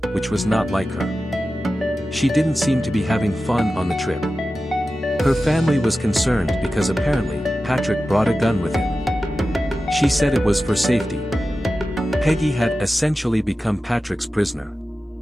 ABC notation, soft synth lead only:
X:1
M:4/4
L:1/16
Q:1/4=93
K:Bm
V:1 name="Soft synth lead"
B2 z d z2 e z e z2 d z2 d z | d2 z e z2 f z f z2 e z f z d | B2 z d z2 e z e z2 d z2 d z | d2 z e z2 f z f z2 e z f z d |
B2 z d z2 e z e z2 d z2 d z |]